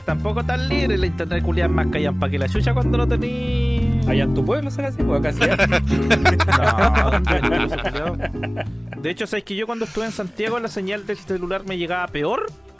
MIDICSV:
0, 0, Header, 1, 3, 480
1, 0, Start_track
1, 0, Key_signature, -6, "minor"
1, 0, Tempo, 612245
1, 77, Time_signature, 4, 2, 24, 8
1, 9627, End_track
2, 0, Start_track
2, 0, Title_t, "Tine electric piano"
2, 0, Program_c, 0, 4
2, 550, Note_on_c, 0, 58, 80
2, 555, Note_on_c, 0, 61, 70
2, 558, Note_on_c, 0, 65, 75
2, 559, Note_on_c, 0, 66, 85
2, 733, Note_off_c, 0, 58, 0
2, 735, Note_off_c, 0, 61, 0
2, 737, Note_off_c, 0, 65, 0
2, 737, Note_off_c, 0, 66, 0
2, 1272, Note_on_c, 0, 58, 66
2, 1275, Note_on_c, 0, 61, 64
2, 1275, Note_on_c, 0, 65, 64
2, 1280, Note_on_c, 0, 66, 79
2, 1626, Note_off_c, 0, 58, 0
2, 1627, Note_off_c, 0, 61, 0
2, 1627, Note_off_c, 0, 65, 0
2, 1629, Note_off_c, 0, 66, 0
2, 2229, Note_on_c, 0, 58, 67
2, 2231, Note_on_c, 0, 62, 62
2, 2231, Note_on_c, 0, 63, 58
2, 2239, Note_on_c, 0, 66, 70
2, 2529, Note_off_c, 0, 58, 0
2, 2529, Note_off_c, 0, 62, 0
2, 2530, Note_off_c, 0, 63, 0
2, 2534, Note_off_c, 0, 66, 0
2, 3192, Note_on_c, 0, 57, 72
2, 3195, Note_on_c, 0, 60, 67
2, 3199, Note_on_c, 0, 67, 81
2, 3200, Note_on_c, 0, 63, 68
2, 3490, Note_off_c, 0, 57, 0
2, 3492, Note_off_c, 0, 60, 0
2, 3493, Note_off_c, 0, 67, 0
2, 3494, Note_off_c, 0, 63, 0
2, 3915, Note_on_c, 0, 58, 77
2, 3916, Note_on_c, 0, 61, 72
2, 3922, Note_on_c, 0, 65, 67
2, 3923, Note_on_c, 0, 68, 79
2, 4095, Note_off_c, 0, 58, 0
2, 4096, Note_off_c, 0, 61, 0
2, 4099, Note_off_c, 0, 65, 0
2, 4099, Note_off_c, 0, 68, 0
2, 4628, Note_on_c, 0, 58, 72
2, 4629, Note_on_c, 0, 61, 72
2, 4638, Note_on_c, 0, 65, 70
2, 4638, Note_on_c, 0, 67, 63
2, 4693, Note_on_c, 0, 68, 87
2, 4696, Note_off_c, 0, 67, 0
2, 4984, Note_off_c, 0, 58, 0
2, 4984, Note_off_c, 0, 61, 0
2, 4988, Note_off_c, 0, 65, 0
2, 5016, Note_off_c, 0, 68, 0
2, 5822, Note_on_c, 0, 59, 78
2, 5832, Note_on_c, 0, 63, 75
2, 5834, Note_on_c, 0, 65, 75
2, 5838, Note_on_c, 0, 68, 91
2, 6009, Note_off_c, 0, 59, 0
2, 6014, Note_off_c, 0, 63, 0
2, 6015, Note_off_c, 0, 65, 0
2, 6017, Note_off_c, 0, 68, 0
2, 6535, Note_on_c, 0, 59, 68
2, 6539, Note_on_c, 0, 62, 60
2, 6542, Note_on_c, 0, 65, 58
2, 6547, Note_on_c, 0, 68, 70
2, 6725, Note_off_c, 0, 59, 0
2, 6727, Note_off_c, 0, 62, 0
2, 6729, Note_off_c, 0, 65, 0
2, 6731, Note_off_c, 0, 68, 0
2, 7022, Note_on_c, 0, 59, 70
2, 7026, Note_on_c, 0, 62, 68
2, 7029, Note_on_c, 0, 65, 66
2, 7035, Note_on_c, 0, 68, 79
2, 7325, Note_off_c, 0, 59, 0
2, 7327, Note_off_c, 0, 62, 0
2, 7328, Note_off_c, 0, 65, 0
2, 7331, Note_off_c, 0, 68, 0
2, 9627, End_track
3, 0, Start_track
3, 0, Title_t, "Upright bass"
3, 0, Program_c, 1, 32
3, 71, Note_on_c, 1, 39, 102
3, 554, Note_off_c, 1, 39, 0
3, 554, Note_on_c, 1, 37, 89
3, 783, Note_off_c, 1, 37, 0
3, 798, Note_on_c, 1, 41, 80
3, 1025, Note_off_c, 1, 41, 0
3, 1035, Note_on_c, 1, 39, 85
3, 1492, Note_off_c, 1, 39, 0
3, 1520, Note_on_c, 1, 42, 75
3, 1975, Note_off_c, 1, 42, 0
3, 1997, Note_on_c, 1, 36, 104
3, 2453, Note_off_c, 1, 36, 0
3, 2475, Note_on_c, 1, 38, 83
3, 2704, Note_off_c, 1, 38, 0
3, 2721, Note_on_c, 1, 36, 73
3, 2947, Note_off_c, 1, 36, 0
3, 2958, Note_on_c, 1, 29, 97
3, 3413, Note_off_c, 1, 29, 0
3, 3436, Note_on_c, 1, 33, 87
3, 3892, Note_off_c, 1, 33, 0
3, 3918, Note_on_c, 1, 34, 98
3, 4374, Note_off_c, 1, 34, 0
3, 4398, Note_on_c, 1, 37, 91
3, 4630, Note_off_c, 1, 37, 0
3, 4630, Note_on_c, 1, 39, 83
3, 4861, Note_off_c, 1, 39, 0
3, 4876, Note_on_c, 1, 41, 95
3, 5332, Note_off_c, 1, 41, 0
3, 5351, Note_on_c, 1, 37, 85
3, 5838, Note_off_c, 1, 37, 0
3, 5838, Note_on_c, 1, 29, 106
3, 6293, Note_off_c, 1, 29, 0
3, 6312, Note_on_c, 1, 30, 86
3, 6542, Note_off_c, 1, 30, 0
3, 6556, Note_on_c, 1, 32, 78
3, 6784, Note_off_c, 1, 32, 0
3, 6790, Note_on_c, 1, 34, 98
3, 7249, Note_off_c, 1, 34, 0
3, 7275, Note_on_c, 1, 33, 87
3, 7732, Note_off_c, 1, 33, 0
3, 9627, End_track
0, 0, End_of_file